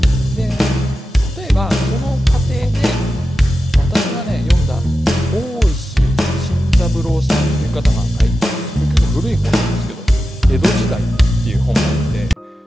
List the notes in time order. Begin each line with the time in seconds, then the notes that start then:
0.03 C2, kick, open hi-hat
0.38 A#1
0.50 snare
0.59 C2, snare, open hi-hat
1.14 kick, open hi-hat
1.50 G2, kick
1.70 C2, snare, open hi-hat
2.06 C2
2.27 F1, kick, open hi-hat
2.62 G#1
2.74 snare
2.82 A#1, snare, open hi-hat
3.17 F1
3.39 F1, kick, open hi-hat
3.74 F1, kick
3.94 muted fingered electric bass stroke, snare, open hi-hat
4.29 A#1
4.50 F1, kick, open hi-hat
4.84 D#2
5.06 F1, snare, open hi-hat
5.62 kick, open hi-hat
5.97 C2, kick
6.16 F1, snare, open hi-hat
6.51 F1
6.73 A#1, kick, open hi-hat
7.08 C2
7.29 D2, snare, open hi-hat
7.64 A#1
7.85 A#1, kick, open hi-hat
8.20 A#1, kick
8.40 muted fingered electric bass stroke, snare, open hi-hat
8.76 D2
8.97 A#1, kick, open hi-hat
9.31 G1
9.44 snare
9.52 A#1, snare, open hi-hat
10.08 kick, open hi-hat
10.43 F2, kick
10.63 A#1, snare, open hi-hat
10.98 A#1
11.19 A#1, kick, open hi-hat
11.54 C2
11.75 D2, snare, open hi-hat
12.10 A#1